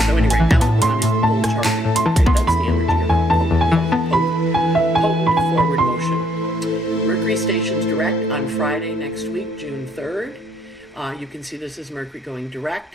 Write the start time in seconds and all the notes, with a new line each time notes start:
Already playing: A1 A3 E4 A4 E5
0.00 A2 A5
0.20 A2
0.30 G#5, closed hi-hat
0.40 E3
0.51 A2, kick
0.61 B3 A5, closed hi-hat
0.82 A2 C6, closed hi-hat
1.02 A2, closed hi-hat
1.23 A2 A5
1.43 A2 G#5, cross-stick, closed hi-hat
1.64 A2 A5, clap, closed hi-hat
1.85 A2
1.96 C6, closed hi-hat
2.06 E3 A5
2.16 kick, closed hi-hat
2.26 B3 C6, kick
2.37 closed hi-hat
2.47 E2 E3 E4 B4 B5
2.68 E2
2.88 E2 A5
3.09 E2 G#5
3.30 E2 A5
3.51 E2
3.61 G#5
3.72 E3
3.92 B3 A5
4.13 B5
4.54 G#5
4.75 E5
4.95 G#5
5.26 B5
5.37 G#5
5.57 B5
5.78 A3 E4 A4 C5 C6